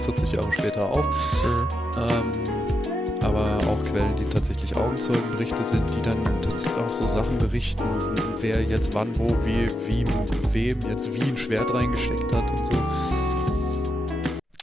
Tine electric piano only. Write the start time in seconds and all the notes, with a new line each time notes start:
Already playing: B3 C#4 D#4 F#4 A#4
2.10 A#3 C#4 D#4 F#4 A#4
3.23 C4 D4 E4 F#4 G#4
3.32 A4
3.61 C4 D4 E4 F#4 A4
4.75 B3 D#4 F4 G#4 A#4
5.51 B3 D#4 F4 G#4 A#4
6.65 B3 D#4 F4 G#4 A#4
7.79 C#4 D#4 E4 G#4 A#4
9.31 C#4 D#4 E4 G#4 A#4
10.82 B3 C#4 D#4 F#4 A#4
11.58 B3 C#4 D#4 F#4 A#4
12.72 F3 C4 D4 E4 A4
13.48 E3 B3 C#4 G#4 D#5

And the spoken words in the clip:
40 Jahre später auf. Mhm. Ähm, aber auch Quellen, die tatsächlich Augenzeugenberichte sind, die dann auch so Sachen berichten, wer jetzt wann, wo, wie, wie, wem jetzt wie ein Schwert reingesteckt hat und so.